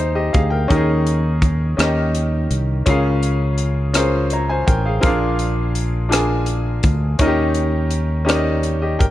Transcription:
Already playing: fingered electric bass D#2, grand piano D#3 C4 D#4 G4 G#4 C5 D#5
0.15 grand piano G4 D#5
0.33 fingered electric bass D2, grand piano G#4 F5, kick, closed hi-hat
0.50 grand piano A#4 G5
0.68 fingered electric bass D#2, grand piano D#3 C#4 D#4 G4 A#4 D#5, kick, closed hi-hat
0.76 grand piano G#4
1.07 closed hi-hat
1.42 kick, closed hi-hat
1.77 fingered electric bass D#2, grand piano D#3 C#4 D#4 G4 A#4 D#5, cross-stick, closed hi-hat
2.15 closed hi-hat
2.51 fingered electric bass C2, closed hi-hat
2.86 fingered electric bass C#2, grand piano C#3 C#4 F4 G#4 A#4 F5, kick, closed hi-hat
3.23 closed hi-hat
3.58 closed hi-hat
3.94 grand piano C#4 F4 G#4 A#4 C5, cross-stick, closed hi-hat
4.30 grand piano C#5 A#5, closed hi-hat
4.49 grand piano C5 G#5
4.67 fingered electric bass A1, grand piano A#4 G5, kick, closed hi-hat
4.86 grand piano G#4 F5
5.00 fingered electric bass A#1, grand piano A#2 C4 F4 G#4 A#4 F5, kick, closed hi-hat
5.07 grand piano D4
5.39 closed hi-hat
5.75 closed hi-hat
6.09 grand piano D4 F4 G#4 A#4 G#5, closed hi-hat
6.13 cross-stick
6.46 closed hi-hat
6.83 fingered electric bass D2, kick, closed hi-hat
7.19 fingered electric bass D#2, grand piano D#3 C#4 D#4 F4 A#4 D#5, kick, closed hi-hat
7.27 grand piano G4
7.54 closed hi-hat
7.91 closed hi-hat
8.25 grand piano C#4 D#4 G4 A#4 D5, closed hi-hat
8.30 cross-stick
8.35 grand piano D#5
8.63 closed hi-hat
8.82 grand piano G4 D#5
8.99 fingered electric bass G1, grand piano A#4 G5, kick, closed hi-hat

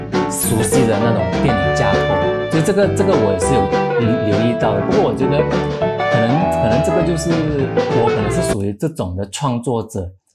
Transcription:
Already playing: upright bass A1
0.12 steel-string acoustic guitar D3 F#3 A3 C#4 F#4, upright piano C#4 D4 F#4 A4, snare, hi-hat pedal
0.42 upright bass G1, steel-string acoustic guitar D3 G3 A#3 E4 G4, brush sweep
0.60 fiddle F#4, hollow-body jazz guitar A4
0.72 steel-string acoustic guitar D3 G3 A#3 E4 G4, fiddle G4, hollow-body jazz guitar A#4, snare, hi-hat pedal
0.90 upright piano D4 E4 G4 A#4, snare
1.01 upright bass A#1, steel-string acoustic guitar D3 G3 A#3 E4 G4, fiddle A#4, hollow-body jazz guitar D5, brush sweep
1.18 fiddle A#4, hollow-body jazz guitar E5
1.32 upright bass C#2, steel-string acoustic guitar D3 G3 A#3 E4 G4, snare, hi-hat pedal
1.48 fiddle D5, hollow-body jazz guitar F#5
1.62 upright bass D2, steel-string acoustic guitar D3 A3 C4 F#4 A4, brush sweep
1.91 steel-string acoustic guitar D3 A3 C4 F#4 A4, snare, hi-hat pedal
2.08 upright piano C4 D4 F#4 A4
2.21 upright bass A1, steel-string acoustic guitar D3 A3 C4 F#4 A4, brush sweep
2.51 steel-string acoustic guitar D3 A3 C4 F#4 A4, snare, hi-hat pedal
2.81 upright bass G1, steel-string acoustic guitar G3 B3 E4 G4, brush sweep
2.99 upright piano B3 D4 E4 G4
3.11 steel-string acoustic guitar G3 B3 E4 G4, fiddle E4, hollow-body jazz guitar A4, snare, hi-hat pedal
3.41 upright bass D2, steel-string acoustic guitar G3 B3 E4 G4, fiddle G4, hollow-body jazz guitar B4, brush sweep
3.71 steel-string acoustic guitar G3 B3 E4 G4, fiddle G4, hollow-body jazz guitar B4, snare, hi-hat pedal
3.89 fiddle E4, hollow-body jazz guitar A4
4.00 upright bass A1, steel-string acoustic guitar C#3 E3 A3 C#4 G4, brush sweep
4.30 steel-string acoustic guitar C#3 E3 A3 C#4 G4, snare, hi-hat pedal
4.60 upright bass B1, steel-string acoustic guitar C#3 E3 A3 C#4 G4, brush sweep
4.78 upright piano A3 C#4 E4 G4
4.90 upright bass C#2, steel-string acoustic guitar C#3 E3 A3 C#4 G4, snare, hi-hat pedal
5.20 upright bass D2, steel-string acoustic guitar D3 F#3 A3 D4 F#4, upright piano A3 D4 F#4 A4, brush sweep
5.39 fiddle F#4, hollow-body jazz guitar B4
5.50 steel-string acoustic guitar D3 F#3 A3 D4 F#4, fiddle A4, hollow-body jazz guitar D5, snare, hi-hat pedal
5.69 snare
5.80 upright bass A1, steel-string acoustic guitar D3 F#3 A3 D4 F#4, fiddle A4, hollow-body jazz guitar E5, brush sweep
5.98 fiddle D5, hollow-body jazz guitar F#5
6.10 steel-string acoustic guitar D3 F#3 A3 D4 F#4, snare, hi-hat pedal
6.28 upright piano B3 D4 E4 F#4, fiddle E5, hollow-body jazz guitar G#5, snare
6.40 upright bass E2, steel-string acoustic guitar E3 B3 D4 G#4, brush sweep
6.70 steel-string acoustic guitar E3 B3 D4 G#4, snare, hi-hat pedal
6.88 upright piano B3 D4 E4 G#4
7.00 upright bass C#2, steel-string acoustic guitar E3 B3 D4 G#4, brush sweep
7.08 fiddle D5, hollow-body jazz guitar F#5
7.30 upright bass B1, steel-string acoustic guitar E3 B3 D4 G#4, snare, hi-hat pedal
7.48 kick
7.59 upright bass A1, steel-string acoustic guitar C#3 E3 A3 C#4 G4, brush sweep
7.76 fiddle G4, hollow-body jazz guitar B4, snare
7.89 upright bass A1, steel-string acoustic guitar C#3 E3 A3 C#4 G4, fiddle A4, hollow-body jazz guitar C#5, snare, hi-hat pedal
8.07 fiddle F#4, hollow-body jazz guitar A4, snare
8.18 upright bass B1, steel-string acoustic guitar C#3 E3 A3 C#4 G4, fiddle E4, hollow-body jazz guitar G4, brush sweep
8.48 upright bass C#2, steel-string acoustic guitar C#3 E3 A3 C#4 G4, upright piano A3 C#4 E4 G4, snare, hi-hat pedal

